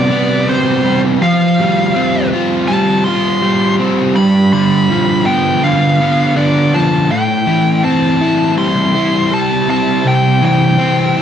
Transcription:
Already playing: overdriven electric guitar C3 G3, lead electric guitar D5
0.10 overdriven electric guitar B3
0.47 overdriven electric guitar C3, lead electric guitar C5
0.84 overdriven electric guitar G3
1.21 overdriven electric guitar F3, lead electric guitar F5
1.59 overdriven electric guitar G3
1.95 overdriven electric guitar C4
2.33 overdriven electric guitar F4
2.68 overdriven electric guitar G3, lead electric guitar A5
3.04 overdriven electric guitar F4, lead electric guitar C6
3.42 overdriven electric guitar G3
3.79 overdriven electric guitar C4
4.15 overdriven electric guitar G2, lead electric guitar B5
4.53 overdriven electric guitar D3, lead electric guitar B5
4.90 overdriven electric guitar F3
5.26 overdriven electric guitar B3, lead electric guitar G5
5.63 overdriven electric guitar D3, lead electric guitar F5
6.00 overdriven electric guitar B3
6.36 overdriven electric guitar D3, lead electric guitar D5
6.74 overdriven electric guitar F3, lead electric guitar A5
7.10 overdriven electric guitar A2, lead electric guitar G5
7.47 overdriven electric guitar E3
7.84 overdriven electric guitar C4, lead electric guitar A5
8.21 overdriven electric guitar E4
8.57 overdriven electric guitar G3, lead electric guitar C6
8.95 overdriven electric guitar E4
9.31 overdriven electric guitar G3, lead electric guitar A5
9.68 overdriven electric guitar C4, lead electric guitar A5
10.05 overdriven electric guitar C3, lead electric guitar G5
10.41 overdriven electric guitar E3, lead electric guitar G5
10.78 overdriven electric guitar C4
11.16 overdriven electric guitar E4

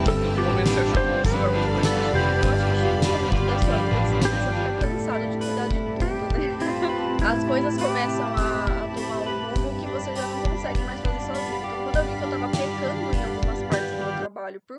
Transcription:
Already playing: clean electric guitar G3 C4 E4 B4
0.05 picked electric bass G1, clean electric guitar G2, overdriven electric guitar G3 D4 F4 B4, ambient pad G4 D5 F5 B5, electric slide guitar A4, kick, closed hi-hat
0.34 clean electric guitar B3, overdriven electric guitar D4 F4 B4, electric slide guitar G4
0.50 picked electric bass A1
0.64 overdriven electric guitar G3 D4 F4 B4, clean electric guitar D4, snare, closed hi-hat, tambourine
0.94 picked electric bass G1, overdriven electric guitar D4 F4 B4, clean electric guitar G4, electric slide guitar C5, kick
1.24 picked electric bass G1, clean electric guitar F3, overdriven electric guitar G3 D4 F4 B4, electric slide guitar B4, kick, closed hi-hat
1.54 clean electric guitar D4, overdriven electric guitar D4 F4 B4
1.73 electric slide guitar A4
1.83 overdriven electric guitar G3 D4 F4 B4, clean electric guitar B3, electric slide guitar A4, snare, closed hi-hat, tambourine
2.13 picked electric bass F1, clean electric guitar C4, overdriven electric guitar D4 F4 B4, electric slide guitar G4
2.29 clean electric guitar D4
2.43 picked electric bass G1, clean electric guitar G2, overdriven electric guitar G3 D4 F4 B4, kick, closed hi-hat
2.72 clean electric guitar B3, overdriven electric guitar D4 F4 B4
2.88 picked electric bass F1
3.02 overdriven electric guitar G3 D4 F4 B4, clean electric guitar D4, snare, closed hi-hat, tambourine
3.31 picked electric bass G1, overdriven electric guitar D4 F4 B4, clean electric guitar F4, kick
3.48 clean electric guitar G4
3.61 clean electric guitar F3, overdriven electric guitar G3 D4 F4 B4, kick, closed hi-hat
3.91 picked electric bass A1, clean electric guitar D4, overdriven electric guitar D4 F4 B4
4.21 overdriven electric guitar G3 D4 F4 B4, clean electric guitar B3, snare, closed hi-hat, tambourine
4.25 electric slide guitar G4
4.50 picked electric bass G1, clean electric guitar D4, overdriven electric guitar D4 F4 B4
4.81 clean electric guitar A2, ambient pad C4 G4 A5 B5, electric slide guitar A4, kick, closed hi-hat
5.12 clean electric guitar E4
5.41 clean electric guitar B4, closed hi-hat
5.71 clean electric guitar E4, kick
6.00 clean electric guitar C4, electric slide guitar G4, kick, closed hi-hat
6.30 kick
6.60 clean electric guitar C4, electric slide guitar F4, closed hi-hat
6.89 clean electric guitar B4
7.19 clean electric guitar A2, electric slide guitar E4, kick, closed hi-hat
7.48 clean electric guitar E4
7.78 electric slide guitar G4, clean electric guitar B4, closed hi-hat
8.08 clean electric guitar E4
8.37 clean electric guitar C4, kick, closed hi-hat
8.67 clean electric guitar E4, kick
8.97 clean electric guitar C4, closed hi-hat
9.26 clean electric guitar B4
9.56 clean electric guitar G2, ambient pad D5 F5, kick, closed hi-hat
9.86 clean electric guitar D4
10.15 clean electric guitar G4, closed hi-hat
10.45 clean electric guitar D4, kick
10.75 clean electric guitar B3, kick, closed hi-hat
11.05 clean electric guitar D4, kick
11.34 clean electric guitar B3, closed hi-hat
11.64 clean electric guitar G4
11.94 clean electric guitar G2, kick, closed hi-hat
12.23 clean electric guitar D4
12.53 clean electric guitar G4, snare, closed hi-hat
12.83 clean electric guitar D4
13.13 clean electric guitar B3, kick, closed hi-hat
13.43 clean electric guitar D4, kick
13.72 clean electric guitar B3, electric slide guitar G4, snare, closed hi-hat
14.02 clean electric guitar G4

